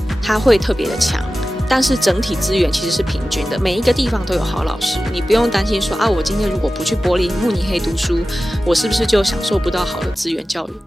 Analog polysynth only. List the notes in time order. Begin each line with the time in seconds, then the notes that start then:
Already playing: G#3 F#4 B4
0.60 G#3 F#4 B4
1.34 G#3 F#4 B4
2.58 G#3 F#4 B4
3.33 G#3 F#4 B4
4.57 G#3 D#4 A#4
5.31 G#3 D#4 A#4
6.55 G#3 D#4 A#4
7.30 G#3 D#4 A#4
8.54 G#3 D#4 A#4
9.28 G#3 D#4 A#4